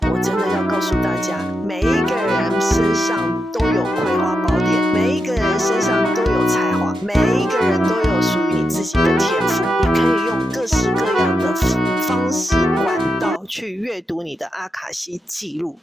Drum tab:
SD |--ooo-o-|--ooo---|--ooo-o-|-oooo---|
BD |o-------|o-------|o-------|o-------|

SD |--ooo---|--ooo-o-|--ooo-o-|-oo-o-o-|
BD |o-------|o-------|o-------|o-------|

SD |--ooo-o-|--o-o-o-|--ooo-o-|-ooooooo|
BD |o-------|o-------|o-------|o-------|

SD |--ooo-o-|--ooo---|--ooo-o-|
BD |o-------|o-------|o-------|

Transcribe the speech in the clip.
我真的要。”告诉大家，每一个人身上都有葵花宝典，每一个人身上都有才华，每一个人都有属于你自己的天赋。你可以用各式各样的方式管道去阅读你的阿卡西记录。